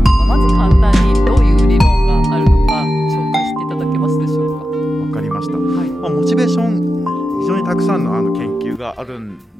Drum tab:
HH |x---x---x-x-x-x-|x---x-----------|----------------|----------------|
SD |--------o--r----|----------------|----------------|----------------|
BD |o-----o---------|o-----o---------|----------------|----------------|

HH |----------------|
SD |----------------|
BD |----------------|